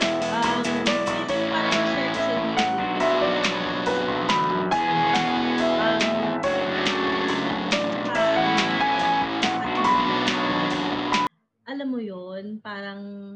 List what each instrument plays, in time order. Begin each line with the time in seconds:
0.00 picked electric bass E1, distorted electric guitar E3 G#3 B3 E4, upright piano E5, snare, open hi-hat, shaker
0.21 distorted electric guitar G#3 B3 E4, open hi-hat
0.32 shaker
0.42 picked electric bass B1, distorted electric guitar E3 G#3 B3 E4, clean electric guitar D4, kick, open hi-hat, shaker
0.64 picked electric bass E1, distorted electric guitar E3 G#3 B3 E4, open hi-hat, shaker
0.76 shaker
0.85 picked electric bass B1, distorted electric guitar E3 G#3 B3 E4, upright piano D5, snare, open hi-hat, shaker
1.06 picked electric bass B1, distorted electric guitar G#3 B3 E4, kick, open hi-hat, shaker
1.18 shaker
1.27 picked electric bass A1, distorted electric guitar A2 E3 A3 C#4 E4, upright piano C#5, kick, open hi-hat
1.31 clean electric guitar B3
1.51 picked electric bass A1
1.71 picked electric bass A1, upright piano E5, snare, open hi-hat
1.93 picked electric bass A1, kick
2.14 picked electric bass A1, upright piano E5, kick, open hi-hat
2.36 picked electric bass A1, kick
2.57 picked electric bass A1, upright piano F#5, snare, open hi-hat
2.77 picked electric bass B1, distorted electric guitar B2 F#3 B3 D4 F#4, kick
3.00 picked electric bass B1, upright piano E5, open hi-hat
3.21 picked electric bass B1, upright piano D5
3.44 picked electric bass B1, snare, open hi-hat
3.65 kick
3.86 picked electric bass F#1, upright piano B4, kick, open hi-hat
4.08 picked electric bass B1, kick
4.29 picked electric bass D2, upright piano B5, snare, open hi-hat
4.51 picked electric bass F#2
4.71 picked electric bass E1, distorted electric guitar E3 B3 E4 G#4, upright piano G#5, kick, open hi-hat
4.76 clean electric guitar C#4
4.95 picked electric bass E1
5.13 picked electric bass E1, upright piano F#5, snare, open hi-hat
5.36 picked electric bass E1, kick
5.58 picked electric bass E1, upright piano E5, kick, open hi-hat
5.79 picked electric bass E1, upright piano E5, kick
6.00 picked electric bass E1, upright piano E5, snare, open hi-hat
6.24 picked electric bass G#1
6.42 picked electric bass F#1, clean electric guitar C#3, distorted electric guitar F#3 A3 D4 F#4, upright piano C#5, kick, open hi-hat
6.66 picked electric bass F#1
6.86 picked electric bass F#1, snare, open hi-hat
7.07 kick
7.28 picked electric bass C#2, kick, open hi-hat
7.50 picked electric bass F#1, kick
7.71 picked electric bass A1, upright piano D5, snare, open hi-hat
7.94 picked electric bass B1
8.05 snare
8.14 picked electric bass A1, distorted electric guitar A2 E3 A3 C#4 E4, clean electric guitar B3, upright piano E5, kick, open hi-hat
8.36 picked electric bass A1, upright piano F#5
8.57 picked electric bass A1, snare, open hi-hat
8.78 picked electric bass A1, upright piano G#5, kick
8.99 picked electric bass A1, kick, open hi-hat
9.21 picked electric bass A1, kick
9.42 picked electric bass A#1, upright piano F#5, snare, open hi-hat
9.63 picked electric bass B1, distorted electric guitar B2 F#3 B3 D4 F#4, kick
9.75 upright piano C#6, snare
9.84 picked electric bass B1, upright piano B5, open hi-hat
10.08 picked electric bass B1
10.27 picked electric bass B1, snare, open hi-hat
10.49 kick
10.70 picked electric bass F#1, kick, open hi-hat
10.92 picked electric bass B1, kick
11.12 picked electric bass D2, upright piano B5, snare, open hi-hat